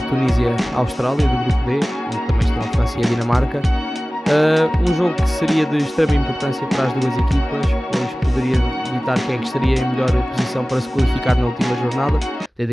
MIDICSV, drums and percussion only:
0, 0, Header, 1, 2, 480
1, 0, Start_track
1, 0, Key_signature, -6, "minor"
1, 0, Tempo, 612245
1, 935, Time_signature, 4, 2, 24, 8
1, 9767, End_track
2, 0, Start_track
2, 0, Title_t, "Drums"
2, 222, Note_on_c, 9, 42, 79
2, 228, Note_on_c, 9, 36, 99
2, 301, Note_off_c, 9, 42, 0
2, 307, Note_off_c, 9, 36, 0
2, 457, Note_on_c, 9, 42, 105
2, 465, Note_on_c, 9, 38, 115
2, 535, Note_off_c, 9, 42, 0
2, 543, Note_off_c, 9, 38, 0
2, 706, Note_on_c, 9, 46, 56
2, 784, Note_off_c, 9, 46, 0
2, 934, Note_on_c, 9, 36, 117
2, 941, Note_on_c, 9, 42, 95
2, 1012, Note_off_c, 9, 36, 0
2, 1019, Note_off_c, 9, 42, 0
2, 1172, Note_on_c, 9, 36, 108
2, 1182, Note_on_c, 9, 42, 73
2, 1251, Note_off_c, 9, 36, 0
2, 1260, Note_off_c, 9, 42, 0
2, 1424, Note_on_c, 9, 38, 112
2, 1424, Note_on_c, 9, 42, 86
2, 1503, Note_off_c, 9, 38, 0
2, 1503, Note_off_c, 9, 42, 0
2, 1662, Note_on_c, 9, 42, 74
2, 1740, Note_off_c, 9, 42, 0
2, 1797, Note_on_c, 9, 36, 85
2, 1875, Note_off_c, 9, 36, 0
2, 1889, Note_on_c, 9, 36, 104
2, 1896, Note_on_c, 9, 42, 102
2, 1967, Note_off_c, 9, 36, 0
2, 1975, Note_off_c, 9, 42, 0
2, 2044, Note_on_c, 9, 38, 36
2, 2122, Note_off_c, 9, 38, 0
2, 2142, Note_on_c, 9, 42, 80
2, 2148, Note_on_c, 9, 36, 99
2, 2220, Note_off_c, 9, 42, 0
2, 2227, Note_off_c, 9, 36, 0
2, 2376, Note_on_c, 9, 42, 102
2, 2384, Note_on_c, 9, 38, 115
2, 2455, Note_off_c, 9, 42, 0
2, 2462, Note_off_c, 9, 38, 0
2, 2519, Note_on_c, 9, 42, 60
2, 2597, Note_off_c, 9, 42, 0
2, 2607, Note_on_c, 9, 36, 86
2, 2624, Note_on_c, 9, 42, 78
2, 2686, Note_off_c, 9, 36, 0
2, 2703, Note_off_c, 9, 42, 0
2, 2853, Note_on_c, 9, 36, 113
2, 2859, Note_on_c, 9, 42, 93
2, 2931, Note_off_c, 9, 36, 0
2, 2938, Note_off_c, 9, 42, 0
2, 3101, Note_on_c, 9, 42, 70
2, 3180, Note_off_c, 9, 42, 0
2, 3342, Note_on_c, 9, 38, 113
2, 3342, Note_on_c, 9, 42, 86
2, 3421, Note_off_c, 9, 38, 0
2, 3421, Note_off_c, 9, 42, 0
2, 3579, Note_on_c, 9, 42, 76
2, 3658, Note_off_c, 9, 42, 0
2, 3716, Note_on_c, 9, 36, 89
2, 3794, Note_off_c, 9, 36, 0
2, 3815, Note_on_c, 9, 42, 103
2, 3893, Note_off_c, 9, 42, 0
2, 4060, Note_on_c, 9, 42, 84
2, 4067, Note_on_c, 9, 36, 97
2, 4139, Note_off_c, 9, 42, 0
2, 4146, Note_off_c, 9, 36, 0
2, 4296, Note_on_c, 9, 42, 100
2, 4303, Note_on_c, 9, 38, 116
2, 4374, Note_off_c, 9, 42, 0
2, 4381, Note_off_c, 9, 38, 0
2, 4544, Note_on_c, 9, 46, 58
2, 4622, Note_off_c, 9, 46, 0
2, 4773, Note_on_c, 9, 36, 116
2, 4780, Note_on_c, 9, 42, 91
2, 4851, Note_off_c, 9, 36, 0
2, 4858, Note_off_c, 9, 42, 0
2, 5021, Note_on_c, 9, 42, 71
2, 5100, Note_off_c, 9, 42, 0
2, 5263, Note_on_c, 9, 38, 115
2, 5263, Note_on_c, 9, 42, 90
2, 5341, Note_off_c, 9, 38, 0
2, 5341, Note_off_c, 9, 42, 0
2, 5500, Note_on_c, 9, 42, 75
2, 5579, Note_off_c, 9, 42, 0
2, 5636, Note_on_c, 9, 36, 88
2, 5715, Note_off_c, 9, 36, 0
2, 5728, Note_on_c, 9, 36, 103
2, 5736, Note_on_c, 9, 42, 107
2, 5807, Note_off_c, 9, 36, 0
2, 5814, Note_off_c, 9, 42, 0
2, 5982, Note_on_c, 9, 42, 81
2, 5988, Note_on_c, 9, 36, 97
2, 6061, Note_off_c, 9, 42, 0
2, 6066, Note_off_c, 9, 36, 0
2, 6216, Note_on_c, 9, 42, 98
2, 6224, Note_on_c, 9, 38, 117
2, 6294, Note_off_c, 9, 42, 0
2, 6302, Note_off_c, 9, 38, 0
2, 6447, Note_on_c, 9, 36, 90
2, 6464, Note_on_c, 9, 46, 57
2, 6526, Note_off_c, 9, 36, 0
2, 6542, Note_off_c, 9, 46, 0
2, 6693, Note_on_c, 9, 36, 113
2, 6699, Note_on_c, 9, 42, 92
2, 6771, Note_off_c, 9, 36, 0
2, 6778, Note_off_c, 9, 42, 0
2, 6941, Note_on_c, 9, 42, 72
2, 7020, Note_off_c, 9, 42, 0
2, 7182, Note_on_c, 9, 38, 110
2, 7182, Note_on_c, 9, 42, 90
2, 7261, Note_off_c, 9, 38, 0
2, 7261, Note_off_c, 9, 42, 0
2, 7420, Note_on_c, 9, 42, 77
2, 7498, Note_off_c, 9, 42, 0
2, 7556, Note_on_c, 9, 36, 90
2, 7634, Note_off_c, 9, 36, 0
2, 7655, Note_on_c, 9, 42, 111
2, 7733, Note_off_c, 9, 42, 0
2, 7901, Note_on_c, 9, 42, 82
2, 7907, Note_on_c, 9, 36, 100
2, 7979, Note_off_c, 9, 42, 0
2, 7985, Note_off_c, 9, 36, 0
2, 8135, Note_on_c, 9, 42, 100
2, 8143, Note_on_c, 9, 38, 119
2, 8214, Note_off_c, 9, 42, 0
2, 8221, Note_off_c, 9, 38, 0
2, 8384, Note_on_c, 9, 46, 59
2, 8462, Note_off_c, 9, 46, 0
2, 8612, Note_on_c, 9, 36, 116
2, 8618, Note_on_c, 9, 42, 92
2, 8691, Note_off_c, 9, 36, 0
2, 8697, Note_off_c, 9, 42, 0
2, 8851, Note_on_c, 9, 36, 106
2, 8861, Note_on_c, 9, 42, 73
2, 8929, Note_off_c, 9, 36, 0
2, 8939, Note_off_c, 9, 42, 0
2, 9103, Note_on_c, 9, 42, 87
2, 9104, Note_on_c, 9, 38, 109
2, 9182, Note_off_c, 9, 38, 0
2, 9182, Note_off_c, 9, 42, 0
2, 9341, Note_on_c, 9, 42, 77
2, 9420, Note_off_c, 9, 42, 0
2, 9476, Note_on_c, 9, 36, 91
2, 9555, Note_off_c, 9, 36, 0
2, 9576, Note_on_c, 9, 42, 110
2, 9655, Note_off_c, 9, 42, 0
2, 9724, Note_on_c, 9, 38, 37
2, 9767, Note_off_c, 9, 38, 0
2, 9767, End_track
0, 0, End_of_file